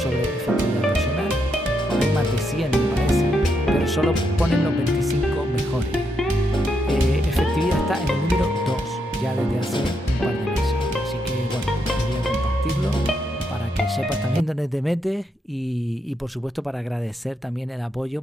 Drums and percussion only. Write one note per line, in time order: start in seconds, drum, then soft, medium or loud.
0.24 kick soft
0.24 ride medium
0.59 kick soft
0.59 hi-hat pedal medium
0.59 ride medium
0.95 kick soft
0.95 ride medium
1.30 kick soft
1.30 hi-hat pedal medium
1.30 ride medium
1.53 ride soft
1.66 kick soft
1.66 ride medium
1.77 snare soft
1.89 snare soft
2.01 kick soft
2.01 hi-hat pedal medium
2.01 ride medium
2.13 snare soft
2.25 snare soft
2.25 ride soft
2.37 kick soft
2.37 ride medium
2.73 kick soft
2.73 hi-hat pedal medium
2.73 ride medium
2.96 kick medium
2.96 ride medium
3.09 ride medium
3.44 snare soft
3.44 hi-hat pedal medium
3.67 floor tom medium
3.80 floor tom medium
4.03 floor tom medium
4.15 snare medium
4.15 hi-hat pedal medium
4.38 kick medium
4.38 crash medium
4.51 kick soft
4.86 kick soft
4.86 hi-hat pedal medium
4.86 ride medium
5.10 ride medium
5.22 kick soft
5.58 kick soft
5.58 hi-hat pedal medium
5.58 ride medium
5.81 kick soft
5.81 ride soft
5.94 ride medium
6.29 kick soft
6.29 hi-hat pedal medium
6.29 ride medium
6.52 snare soft
6.64 kick soft
6.64 ride medium
6.88 snare soft
7.00 kick soft
7.00 snare soft
7.00 hi-hat pedal medium
7.00 ride medium
7.23 kick soft
7.23 ride soft
7.36 kick soft
7.36 ride medium
7.48 snare soft
7.59 snare soft
7.71 kick soft
7.71 hi-hat pedal soft
7.71 ride medium
7.95 snare soft
7.95 ride soft
8.06 kick soft
8.06 ride medium
8.30 kick medium
8.30 ride medium
8.42 hi-hat pedal medium
8.54 snare soft
8.66 snare soft
8.78 kick soft
8.78 ride soft
9.13 kick soft
9.13 hi-hat pedal medium
9.13 ride medium
9.61 snare medium
9.73 snare medium
9.85 snare medium
9.85 hi-hat pedal medium
10.08 kick medium
10.08 crash medium
10.20 kick soft
10.56 kick soft
10.56 hi-hat pedal medium
10.56 ride medium
10.79 snare soft
10.91 kick soft
10.91 ride medium
11.27 kick soft
11.27 hi-hat pedal medium
11.27 ride medium
11.50 snare medium
11.50 ride soft
11.62 kick soft
11.62 ride medium
11.86 snare medium
11.86 ride medium
11.99 hi-hat pedal medium
12.10 snare soft
12.22 snare soft
12.34 kick soft
12.34 ride soft
12.69 kick soft
12.69 hi-hat pedal medium
12.69 ride medium
12.81 snare soft
12.92 snare soft
12.92 ride soft
13.05 kick soft
13.05 ride medium
13.41 kick soft
13.41 hi-hat pedal soft
13.41 ride medium
13.76 kick soft
13.76 ride medium
14.11 kick soft
14.11 hi-hat pedal medium
14.11 ride medium
14.35 ride soft